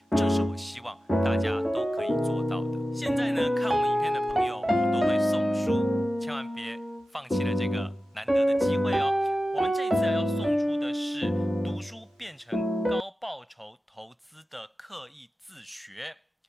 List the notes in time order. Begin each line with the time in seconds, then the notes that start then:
0.12 F#2 A3 C#4 E4 G#4
1.09 F#2 A3 C#4 E4 B4
1.44 C#4 A4
1.65 E4 C#5
1.76 F#4 D#5
1.97 G#4 E5
2.08 B2 D#3 A#4
3.06 C#4 C#5
3.37 B3 B4
3.71 G#4 G#5
4.36 F#4 F#5
4.63 E5
4.69 G#2 F#3 C4 F4 F5
5.01 D#4 D#5
5.67 G#2 F#3 A#3 C4 A#4
7.30 G2 F#3 B3
8.28 C#4 C#5
8.55 C#5
8.61 G2 F#3 B3 B4
8.93 G4 G5
9.58 F#4 F#5
9.91 G#2 F#3 B3 E4 E5
10.44 D4 D5
11.21 G2 F3 B3
12.52 F#3 A3 E4
12.85 B4